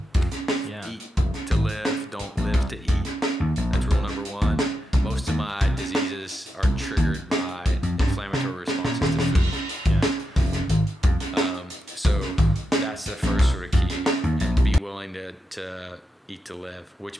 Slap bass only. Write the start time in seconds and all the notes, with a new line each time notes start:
0.15 F2
1.17 F1
1.51 G#1
2.20 muted slap bass stroke
2.37 A#1
2.54 C2
2.88 F2
3.40 D#2
3.57 A#1
3.73 B1
3.91 C2
4.42 D#2
4.93 C2
5.27 D#2
5.61 C3
6.63 C2
6.97 D#2
7.66 muted slap bass stroke
7.83 F2
8.00 G2
8.33 C3
8.84 A#2
9.01 D#1
9.18 E1
9.35 F1
9.86 G#1
10.36 F1
10.69 G#1
11.04 F2
12.05 F1
12.38 G#1
13.06 muted slap bass stroke
13.23 A#1
13.39 C2
13.73 F2
14.24 D#2
14.40 A#1
14.57 B1
14.74 C2